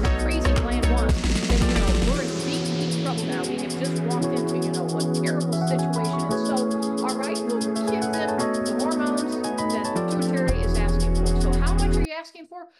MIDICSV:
0, 0, Header, 1, 8, 480
1, 0, Start_track
1, 0, Key_signature, 4, "major"
1, 0, Tempo, 521739
1, 45, Time_signature, 4, 2, 24, 8
1, 11087, End_track
2, 0, Start_track
2, 0, Title_t, "Synth pluck"
2, 0, Program_c, 0, 84
2, 43, Note_on_c, 0, 63, 98
2, 45, Note_on_c, 0, 69, 86
2, 48, Note_on_c, 0, 73, 109
2, 143, Note_off_c, 0, 63, 0
2, 144, Note_off_c, 0, 69, 0
2, 145, Note_off_c, 0, 73, 0
2, 415, Note_on_c, 0, 63, 77
2, 418, Note_on_c, 0, 69, 71
2, 421, Note_on_c, 0, 73, 86
2, 738, Note_off_c, 0, 63, 0
2, 739, Note_off_c, 0, 69, 0
2, 741, Note_off_c, 0, 73, 0
2, 764, Note_on_c, 0, 63, 81
2, 766, Note_on_c, 0, 69, 73
2, 769, Note_on_c, 0, 73, 94
2, 987, Note_off_c, 0, 63, 0
2, 988, Note_off_c, 0, 69, 0
2, 990, Note_off_c, 0, 73, 0
2, 1614, Note_on_c, 0, 67, 83
2, 1616, Note_on_c, 0, 69, 75
2, 1619, Note_on_c, 0, 74, 90
2, 1696, Note_off_c, 0, 67, 0
2, 1698, Note_off_c, 0, 69, 0
2, 1699, Note_off_c, 0, 74, 0
2, 11087, End_track
3, 0, Start_track
3, 0, Title_t, "Tine electric piano"
3, 0, Program_c, 1, 4
3, 0, Control_c, 1, 64, 127
3, 30, Note_on_c, 1, 59, 83
3, 37, Note_on_c, 1, 66, 77
3, 46, Note_on_c, 1, 69, 76
3, 53, Note_on_c, 1, 73, 75
3, 56, Control_c, 1, 64, 0
3, 60, Note_on_c, 1, 75, 91
3, 223, Control_c, 1, 64, 127
3, 1448, Note_off_c, 1, 59, 0
3, 1452, Note_off_c, 1, 66, 0
3, 1456, Note_off_c, 1, 69, 0
3, 1460, Note_off_c, 1, 73, 0
3, 1464, Note_off_c, 1, 75, 0
3, 1478, Note_on_c, 1, 53, 80
3, 1482, Note_on_c, 1, 65, 76
3, 1486, Note_on_c, 1, 67, 74
3, 1489, Note_on_c, 1, 68, 61
3, 1493, Note_on_c, 1, 74, 92
3, 1499, Control_c, 1, 64, 0
3, 1547, Note_on_c, 1, 69, 73
3, 1550, Note_off_c, 1, 68, 0
3, 1640, Control_c, 1, 64, 127
3, 1951, Note_on_c, 1, 52, 75
3, 1958, Note_on_c, 1, 64, 68
3, 1962, Note_off_c, 1, 53, 0
3, 1963, Note_off_c, 1, 65, 0
3, 1965, Note_off_c, 1, 67, 0
3, 1967, Note_on_c, 1, 66, 68
3, 1969, Note_off_c, 1, 74, 0
3, 1974, Note_on_c, 1, 68, 67
3, 1977, Control_c, 1, 64, 0
3, 1982, Note_on_c, 1, 73, 78
3, 1996, Note_off_c, 1, 69, 0
3, 2131, Control_c, 1, 64, 127
3, 3841, Note_off_c, 1, 52, 0
3, 3844, Note_off_c, 1, 64, 0
3, 3849, Note_off_c, 1, 66, 0
3, 3853, Note_off_c, 1, 68, 0
3, 3857, Note_off_c, 1, 73, 0
3, 3871, Note_on_c, 1, 52, 72
3, 3878, Note_on_c, 1, 64, 66
3, 3886, Note_on_c, 1, 66, 66
3, 3893, Note_on_c, 1, 68, 68
3, 3900, Note_on_c, 1, 73, 82
3, 5084, Note_on_c, 1, 76, 72
3, 5159, Note_off_c, 1, 76, 0
3, 5166, Note_on_c, 1, 78, 73
3, 5314, Note_off_c, 1, 78, 0
3, 5325, Note_on_c, 1, 80, 74
3, 5474, Note_off_c, 1, 80, 0
3, 5483, Note_on_c, 1, 83, 70
3, 5633, Note_off_c, 1, 83, 0
3, 5643, Note_on_c, 1, 85, 68
3, 5761, Note_off_c, 1, 52, 0
3, 5765, Note_off_c, 1, 64, 0
3, 5768, Note_off_c, 1, 66, 0
3, 5772, Note_off_c, 1, 68, 0
3, 5776, Note_off_c, 1, 73, 0
3, 5788, Note_on_c, 1, 57, 74
3, 5793, Note_off_c, 1, 85, 0
3, 5795, Note_on_c, 1, 64, 68
3, 5802, Note_on_c, 1, 68, 71
3, 5810, Note_on_c, 1, 71, 68
3, 5817, Control_c, 1, 64, 0
3, 5818, Note_on_c, 1, 73, 81
3, 5984, Control_c, 1, 64, 127
3, 6979, Note_off_c, 1, 68, 0
3, 6984, Note_off_c, 1, 71, 0
3, 6987, Note_off_c, 1, 73, 0
3, 7136, Note_on_c, 1, 76, 61
3, 7141, Note_on_c, 1, 68, 50
3, 7239, Note_off_c, 1, 76, 0
3, 7242, Note_off_c, 1, 68, 0
3, 7245, Note_on_c, 1, 80, 66
3, 7250, Note_on_c, 1, 71, 57
3, 7370, Note_off_c, 1, 80, 0
3, 7373, Note_off_c, 1, 71, 0
3, 7378, Note_on_c, 1, 78, 68
3, 7384, Note_on_c, 1, 69, 59
3, 7480, Note_off_c, 1, 78, 0
3, 7483, Note_off_c, 1, 69, 0
3, 7485, Note_on_c, 1, 80, 66
3, 7491, Note_on_c, 1, 71, 56
3, 7610, Note_off_c, 1, 80, 0
3, 7613, Note_off_c, 1, 71, 0
3, 7616, Note_on_c, 1, 81, 58
3, 7621, Note_on_c, 1, 73, 52
3, 7680, Note_off_c, 1, 57, 0
3, 7683, Note_off_c, 1, 64, 0
3, 7710, Note_on_c, 1, 59, 76
3, 7717, Note_on_c, 1, 66, 69
3, 7721, Note_off_c, 1, 73, 0
3, 7724, Note_on_c, 1, 69, 67
3, 7732, Note_on_c, 1, 73, 67
3, 7737, Control_c, 1, 64, 0
3, 7740, Note_on_c, 1, 75, 80
3, 7844, Note_off_c, 1, 81, 0
3, 7915, Control_c, 1, 64, 127
3, 8669, Note_off_c, 1, 73, 0
3, 8673, Note_off_c, 1, 75, 0
3, 8688, Note_on_c, 1, 80, 62
3, 8693, Note_on_c, 1, 71, 51
3, 8812, Note_off_c, 1, 80, 0
3, 8814, Note_off_c, 1, 71, 0
3, 8818, Note_on_c, 1, 83, 66
3, 8824, Note_on_c, 1, 75, 55
3, 9045, Note_off_c, 1, 83, 0
3, 9049, Note_off_c, 1, 75, 0
3, 9058, Note_on_c, 1, 81, 60
3, 9064, Note_on_c, 1, 73, 54
3, 9128, Note_off_c, 1, 59, 0
3, 9132, Note_off_c, 1, 66, 0
3, 9136, Note_off_c, 1, 69, 0
3, 9157, Note_on_c, 1, 53, 73
3, 9161, Note_on_c, 1, 65, 68
3, 9163, Note_on_c, 1, 67, 69
3, 9169, Note_on_c, 1, 69, 66
3, 9172, Note_on_c, 1, 74, 76
3, 9179, Control_c, 1, 64, 0
3, 9285, Note_off_c, 1, 81, 0
3, 9289, Note_off_c, 1, 73, 0
3, 9344, Control_c, 1, 64, 127
3, 9630, Note_on_c, 1, 52, 73
3, 9638, Note_on_c, 1, 64, 67
3, 9641, Note_off_c, 1, 53, 0
3, 9643, Note_off_c, 1, 65, 0
3, 9644, Note_off_c, 1, 67, 0
3, 9645, Note_on_c, 1, 66, 69
3, 9647, Note_off_c, 1, 69, 0
3, 9649, Note_off_c, 1, 74, 0
3, 9653, Note_on_c, 1, 68, 67
3, 9656, Control_c, 1, 64, 0
3, 9659, Note_on_c, 1, 73, 82
3, 9842, Control_c, 1, 64, 127
3, 11087, Note_off_c, 1, 52, 0
3, 11087, Note_off_c, 1, 64, 0
3, 11087, Note_off_c, 1, 66, 0
3, 11087, Note_off_c, 1, 68, 0
3, 11087, Note_off_c, 1, 73, 0
3, 11087, End_track
4, 0, Start_track
4, 0, Title_t, "String machine"
4, 0, Program_c, 2, 50
4, 44, Note_on_c, 2, 59, 77
4, 45, Note_on_c, 2, 57, 84
4, 45, Note_on_c, 2, 63, 88
4, 1470, Note_off_c, 2, 59, 0
4, 1471, Note_off_c, 2, 57, 0
4, 1471, Note_off_c, 2, 63, 0
4, 1484, Note_on_c, 2, 53, 75
4, 1484, Note_on_c, 2, 60, 71
4, 1484, Note_on_c, 2, 62, 70
4, 1485, Note_on_c, 2, 69, 86
4, 1486, Note_on_c, 2, 67, 70
4, 1960, Note_off_c, 2, 53, 0
4, 1960, Note_off_c, 2, 60, 0
4, 1960, Note_off_c, 2, 62, 0
4, 1960, Note_off_c, 2, 69, 0
4, 1961, Note_off_c, 2, 67, 0
4, 1965, Note_on_c, 2, 66, 68
4, 1966, Note_on_c, 2, 61, 70
4, 1967, Note_on_c, 2, 52, 79
4, 1967, Note_on_c, 2, 59, 73
4, 1967, Note_on_c, 2, 68, 88
4, 5768, Note_off_c, 2, 66, 0
4, 5769, Note_off_c, 2, 52, 0
4, 5769, Note_off_c, 2, 59, 0
4, 5769, Note_off_c, 2, 68, 0
4, 5806, Note_on_c, 2, 68, 76
4, 5807, Note_on_c, 2, 57, 72
4, 7689, Note_off_c, 2, 61, 0
4, 7706, Note_off_c, 2, 68, 0
4, 7726, Note_on_c, 2, 59, 74
4, 7726, Note_on_c, 2, 63, 85
4, 9132, Note_off_c, 2, 57, 0
4, 9151, Note_off_c, 2, 59, 0
4, 9151, Note_off_c, 2, 63, 0
4, 9163, Note_on_c, 2, 67, 68
4, 9165, Note_on_c, 2, 60, 67
4, 9165, Note_on_c, 2, 62, 64
4, 9165, Note_on_c, 2, 69, 84
4, 9166, Note_on_c, 2, 53, 72
4, 9639, Note_off_c, 2, 67, 0
4, 9640, Note_off_c, 2, 60, 0
4, 9640, Note_off_c, 2, 62, 0
4, 9640, Note_off_c, 2, 69, 0
4, 9641, Note_off_c, 2, 53, 0
4, 9643, Note_on_c, 2, 52, 76
4, 9644, Note_on_c, 2, 59, 71
4, 9644, Note_on_c, 2, 61, 73
4, 9644, Note_on_c, 2, 66, 71
4, 9644, Note_on_c, 2, 68, 82
4, 11087, Note_off_c, 2, 52, 0
4, 11087, Note_off_c, 2, 59, 0
4, 11087, Note_off_c, 2, 61, 0
4, 11087, Note_off_c, 2, 66, 0
4, 11087, Note_off_c, 2, 68, 0
4, 11087, End_track
5, 0, Start_track
5, 0, Title_t, "Log drum bass"
5, 0, Program_c, 3, 39
5, 45, Note_on_c, 3, 35, 107
5, 383, Note_off_c, 3, 35, 0
5, 417, Note_on_c, 3, 35, 93
5, 733, Note_off_c, 3, 35, 0
5, 765, Note_on_c, 3, 35, 97
5, 983, Note_off_c, 3, 35, 0
5, 1002, Note_on_c, 3, 33, 92
5, 1123, Note_off_c, 3, 33, 0
5, 1137, Note_on_c, 3, 33, 87
5, 1235, Note_off_c, 3, 33, 0
5, 1376, Note_on_c, 3, 32, 101
5, 1475, Note_off_c, 3, 32, 0
5, 1616, Note_on_c, 3, 29, 106
5, 1715, Note_off_c, 3, 29, 0
5, 1724, Note_on_c, 3, 33, 88
5, 1844, Note_off_c, 3, 33, 0
5, 1856, Note_on_c, 3, 29, 91
5, 1955, Note_off_c, 3, 29, 0
5, 11087, End_track
6, 0, Start_track
6, 0, Title_t, "Analog synth bass"
6, 0, Program_c, 4, 38
6, 9646, Note_on_c, 4, 28, 84
6, 11087, Note_off_c, 4, 28, 0
6, 11087, End_track
7, 0, Start_track
7, 0, Title_t, "Downlifter"
7, 0, Program_c, 5, 103
7, 1965, Note_on_c, 5, 60, 79
7, 5805, Note_off_c, 5, 60, 0
7, 11087, End_track
8, 0, Start_track
8, 0, Title_t, "Drums"
8, 45, Note_on_c, 9, 36, 123
8, 45, Note_on_c, 9, 82, 73
8, 46, Note_on_c, 9, 64, 76
8, 137, Note_off_c, 9, 36, 0
8, 137, Note_off_c, 9, 82, 0
8, 138, Note_off_c, 9, 64, 0
8, 175, Note_on_c, 9, 61, 51
8, 177, Note_on_c, 9, 82, 51
8, 267, Note_off_c, 9, 61, 0
8, 269, Note_off_c, 9, 82, 0
8, 286, Note_on_c, 9, 82, 84
8, 378, Note_off_c, 9, 82, 0
8, 410, Note_on_c, 9, 61, 74
8, 413, Note_on_c, 9, 82, 64
8, 415, Note_on_c, 9, 37, 109
8, 502, Note_off_c, 9, 61, 0
8, 505, Note_off_c, 9, 82, 0
8, 507, Note_off_c, 9, 37, 0
8, 521, Note_on_c, 9, 60, 73
8, 521, Note_on_c, 9, 64, 74
8, 521, Note_on_c, 9, 82, 76
8, 523, Note_on_c, 9, 39, 93
8, 524, Note_on_c, 9, 36, 92
8, 613, Note_off_c, 9, 60, 0
8, 613, Note_off_c, 9, 64, 0
8, 613, Note_off_c, 9, 82, 0
8, 615, Note_off_c, 9, 39, 0
8, 616, Note_off_c, 9, 36, 0
8, 659, Note_on_c, 9, 82, 51
8, 751, Note_off_c, 9, 82, 0
8, 759, Note_on_c, 9, 60, 49
8, 764, Note_on_c, 9, 82, 92
8, 851, Note_off_c, 9, 60, 0
8, 856, Note_off_c, 9, 82, 0
8, 895, Note_on_c, 9, 82, 60
8, 987, Note_off_c, 9, 82, 0
8, 1003, Note_on_c, 9, 36, 125
8, 1004, Note_on_c, 9, 61, 76
8, 1004, Note_on_c, 9, 64, 74
8, 1005, Note_on_c, 9, 38, 67
8, 1006, Note_on_c, 9, 82, 83
8, 1072, Note_off_c, 9, 38, 0
8, 1072, Note_on_c, 9, 38, 57
8, 1095, Note_off_c, 9, 36, 0
8, 1096, Note_off_c, 9, 61, 0
8, 1096, Note_off_c, 9, 64, 0
8, 1098, Note_off_c, 9, 82, 0
8, 1136, Note_on_c, 9, 82, 58
8, 1138, Note_off_c, 9, 38, 0
8, 1138, Note_on_c, 9, 38, 71
8, 1193, Note_off_c, 9, 38, 0
8, 1193, Note_on_c, 9, 38, 66
8, 1228, Note_off_c, 9, 82, 0
8, 1246, Note_off_c, 9, 38, 0
8, 1246, Note_on_c, 9, 38, 77
8, 1246, Note_on_c, 9, 82, 90
8, 1312, Note_off_c, 9, 38, 0
8, 1312, Note_on_c, 9, 38, 69
8, 1338, Note_off_c, 9, 82, 0
8, 1374, Note_on_c, 9, 61, 74
8, 1379, Note_off_c, 9, 38, 0
8, 1379, Note_on_c, 9, 38, 84
8, 1381, Note_on_c, 9, 82, 57
8, 1433, Note_off_c, 9, 38, 0
8, 1433, Note_on_c, 9, 38, 76
8, 1466, Note_off_c, 9, 61, 0
8, 1473, Note_off_c, 9, 82, 0
8, 1483, Note_on_c, 9, 36, 91
8, 1487, Note_off_c, 9, 38, 0
8, 1487, Note_on_c, 9, 38, 93
8, 1488, Note_on_c, 9, 82, 85
8, 1490, Note_on_c, 9, 60, 84
8, 1553, Note_off_c, 9, 38, 0
8, 1553, Note_on_c, 9, 38, 80
8, 1575, Note_off_c, 9, 36, 0
8, 1580, Note_off_c, 9, 82, 0
8, 1582, Note_off_c, 9, 60, 0
8, 1619, Note_off_c, 9, 38, 0
8, 1619, Note_on_c, 9, 38, 104
8, 1621, Note_on_c, 9, 82, 66
8, 1672, Note_off_c, 9, 38, 0
8, 1672, Note_on_c, 9, 38, 89
8, 1713, Note_off_c, 9, 82, 0
8, 1723, Note_on_c, 9, 82, 83
8, 1725, Note_off_c, 9, 38, 0
8, 1725, Note_on_c, 9, 38, 106
8, 1791, Note_off_c, 9, 38, 0
8, 1791, Note_on_c, 9, 38, 87
8, 1815, Note_off_c, 9, 82, 0
8, 1857, Note_off_c, 9, 38, 0
8, 1857, Note_on_c, 9, 38, 117
8, 1859, Note_on_c, 9, 82, 50
8, 1910, Note_off_c, 9, 38, 0
8, 1910, Note_on_c, 9, 38, 107
8, 1951, Note_off_c, 9, 82, 0
8, 1964, Note_on_c, 9, 82, 62
8, 2002, Note_off_c, 9, 38, 0
8, 2056, Note_off_c, 9, 82, 0
8, 2097, Note_on_c, 9, 82, 49
8, 2189, Note_off_c, 9, 82, 0
8, 2206, Note_on_c, 9, 82, 74
8, 2298, Note_off_c, 9, 82, 0
8, 2332, Note_on_c, 9, 82, 59
8, 2424, Note_off_c, 9, 82, 0
8, 2441, Note_on_c, 9, 82, 71
8, 2533, Note_off_c, 9, 82, 0
8, 2579, Note_on_c, 9, 82, 43
8, 2671, Note_off_c, 9, 82, 0
8, 2682, Note_on_c, 9, 82, 84
8, 2774, Note_off_c, 9, 82, 0
8, 2814, Note_on_c, 9, 82, 56
8, 2906, Note_off_c, 9, 82, 0
8, 2925, Note_on_c, 9, 82, 74
8, 3017, Note_off_c, 9, 82, 0
8, 3053, Note_on_c, 9, 82, 54
8, 3145, Note_off_c, 9, 82, 0
8, 3163, Note_on_c, 9, 82, 81
8, 3255, Note_off_c, 9, 82, 0
8, 3298, Note_on_c, 9, 82, 50
8, 3390, Note_off_c, 9, 82, 0
8, 3405, Note_on_c, 9, 82, 75
8, 3497, Note_off_c, 9, 82, 0
8, 3538, Note_on_c, 9, 82, 58
8, 3630, Note_off_c, 9, 82, 0
8, 3642, Note_on_c, 9, 82, 82
8, 3734, Note_off_c, 9, 82, 0
8, 3778, Note_on_c, 9, 82, 46
8, 3870, Note_off_c, 9, 82, 0
8, 3884, Note_on_c, 9, 82, 65
8, 3976, Note_off_c, 9, 82, 0
8, 4017, Note_on_c, 9, 82, 48
8, 4109, Note_off_c, 9, 82, 0
8, 4125, Note_on_c, 9, 82, 76
8, 4217, Note_off_c, 9, 82, 0
8, 4252, Note_on_c, 9, 82, 62
8, 4344, Note_off_c, 9, 82, 0
8, 4359, Note_on_c, 9, 82, 72
8, 4451, Note_off_c, 9, 82, 0
8, 4497, Note_on_c, 9, 82, 44
8, 4589, Note_off_c, 9, 82, 0
8, 4601, Note_on_c, 9, 82, 85
8, 4693, Note_off_c, 9, 82, 0
8, 4733, Note_on_c, 9, 82, 57
8, 4825, Note_off_c, 9, 82, 0
8, 4844, Note_on_c, 9, 82, 75
8, 4936, Note_off_c, 9, 82, 0
8, 4972, Note_on_c, 9, 82, 54
8, 5064, Note_off_c, 9, 82, 0
8, 5083, Note_on_c, 9, 82, 81
8, 5175, Note_off_c, 9, 82, 0
8, 5217, Note_on_c, 9, 82, 51
8, 5309, Note_off_c, 9, 82, 0
8, 5324, Note_on_c, 9, 82, 73
8, 5416, Note_off_c, 9, 82, 0
8, 5459, Note_on_c, 9, 82, 57
8, 5551, Note_off_c, 9, 82, 0
8, 5563, Note_on_c, 9, 82, 77
8, 5655, Note_off_c, 9, 82, 0
8, 5697, Note_on_c, 9, 82, 45
8, 5789, Note_off_c, 9, 82, 0
8, 5804, Note_on_c, 9, 82, 64
8, 5896, Note_off_c, 9, 82, 0
8, 5936, Note_on_c, 9, 82, 50
8, 6028, Note_off_c, 9, 82, 0
8, 6044, Note_on_c, 9, 82, 77
8, 6136, Note_off_c, 9, 82, 0
8, 6171, Note_on_c, 9, 82, 60
8, 6263, Note_off_c, 9, 82, 0
8, 6279, Note_on_c, 9, 82, 70
8, 6371, Note_off_c, 9, 82, 0
8, 6418, Note_on_c, 9, 82, 46
8, 6510, Note_off_c, 9, 82, 0
8, 6522, Note_on_c, 9, 82, 82
8, 6614, Note_off_c, 9, 82, 0
8, 6653, Note_on_c, 9, 82, 54
8, 6745, Note_off_c, 9, 82, 0
8, 6766, Note_on_c, 9, 82, 78
8, 6858, Note_off_c, 9, 82, 0
8, 6894, Note_on_c, 9, 82, 57
8, 6986, Note_off_c, 9, 82, 0
8, 7004, Note_on_c, 9, 82, 81
8, 7096, Note_off_c, 9, 82, 0
8, 7137, Note_on_c, 9, 82, 49
8, 7229, Note_off_c, 9, 82, 0
8, 7244, Note_on_c, 9, 82, 74
8, 7336, Note_off_c, 9, 82, 0
8, 7378, Note_on_c, 9, 82, 62
8, 7470, Note_off_c, 9, 82, 0
8, 7483, Note_on_c, 9, 82, 77
8, 7575, Note_off_c, 9, 82, 0
8, 7618, Note_on_c, 9, 82, 47
8, 7710, Note_off_c, 9, 82, 0
8, 7724, Note_on_c, 9, 82, 68
8, 7816, Note_off_c, 9, 82, 0
8, 7857, Note_on_c, 9, 82, 47
8, 7949, Note_off_c, 9, 82, 0
8, 7966, Note_on_c, 9, 82, 74
8, 8058, Note_off_c, 9, 82, 0
8, 8092, Note_on_c, 9, 82, 60
8, 8184, Note_off_c, 9, 82, 0
8, 8200, Note_on_c, 9, 82, 72
8, 8292, Note_off_c, 9, 82, 0
8, 8337, Note_on_c, 9, 82, 48
8, 8429, Note_off_c, 9, 82, 0
8, 8442, Note_on_c, 9, 82, 86
8, 8534, Note_off_c, 9, 82, 0
8, 8574, Note_on_c, 9, 82, 53
8, 8666, Note_off_c, 9, 82, 0
8, 8684, Note_on_c, 9, 82, 76
8, 8776, Note_off_c, 9, 82, 0
8, 8813, Note_on_c, 9, 82, 54
8, 8905, Note_off_c, 9, 82, 0
8, 8923, Note_on_c, 9, 82, 80
8, 9015, Note_off_c, 9, 82, 0
8, 9057, Note_on_c, 9, 82, 52
8, 9149, Note_off_c, 9, 82, 0
8, 9164, Note_on_c, 9, 82, 74
8, 9256, Note_off_c, 9, 82, 0
8, 9298, Note_on_c, 9, 82, 59
8, 9390, Note_off_c, 9, 82, 0
8, 9402, Note_on_c, 9, 82, 77
8, 9494, Note_off_c, 9, 82, 0
8, 9538, Note_on_c, 9, 82, 46
8, 9630, Note_off_c, 9, 82, 0
8, 9644, Note_on_c, 9, 82, 67
8, 9736, Note_off_c, 9, 82, 0
8, 9778, Note_on_c, 9, 82, 49
8, 9870, Note_off_c, 9, 82, 0
8, 9886, Note_on_c, 9, 82, 76
8, 9978, Note_off_c, 9, 82, 0
8, 10012, Note_on_c, 9, 82, 59
8, 10104, Note_off_c, 9, 82, 0
8, 10120, Note_on_c, 9, 82, 74
8, 10212, Note_off_c, 9, 82, 0
8, 10259, Note_on_c, 9, 82, 44
8, 10351, Note_off_c, 9, 82, 0
8, 10362, Note_on_c, 9, 82, 83
8, 10454, Note_off_c, 9, 82, 0
8, 10494, Note_on_c, 9, 82, 54
8, 10586, Note_off_c, 9, 82, 0
8, 10606, Note_on_c, 9, 82, 77
8, 10698, Note_off_c, 9, 82, 0
8, 10734, Note_on_c, 9, 82, 55
8, 10826, Note_off_c, 9, 82, 0
8, 10844, Note_on_c, 9, 82, 79
8, 10936, Note_off_c, 9, 82, 0
8, 10978, Note_on_c, 9, 82, 53
8, 11070, Note_off_c, 9, 82, 0
8, 11087, End_track
0, 0, End_of_file